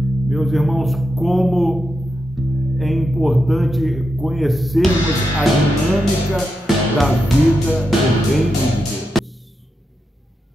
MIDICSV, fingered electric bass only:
0, 0, Header, 1, 2, 480
1, 0, Start_track
1, 0, Tempo, 617920
1, 1839, Time_signature, 4, 2, 24, 8
1, 7138, End_track
2, 0, Start_track
2, 0, Title_t, "Fingered electric bass"
2, 0, Program_c, 0, 33
2, 0, Note_on_c, 0, 36, 55
2, 1810, Note_off_c, 0, 36, 0
2, 1843, Note_on_c, 0, 36, 60
2, 3734, Note_off_c, 0, 36, 0
2, 3767, Note_on_c, 0, 31, 85
2, 3982, Note_off_c, 0, 31, 0
2, 4006, Note_on_c, 0, 31, 73
2, 4932, Note_off_c, 0, 31, 0
2, 5201, Note_on_c, 0, 31, 77
2, 5309, Note_off_c, 0, 31, 0
2, 5441, Note_on_c, 0, 31, 77
2, 5657, Note_off_c, 0, 31, 0
2, 5677, Note_on_c, 0, 31, 86
2, 5894, Note_off_c, 0, 31, 0
2, 5922, Note_on_c, 0, 31, 75
2, 6845, Note_off_c, 0, 31, 0
2, 7138, End_track
0, 0, End_of_file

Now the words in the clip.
Meus irmãos, como é importante conhecermos a dinâmica da vida no reino de Deus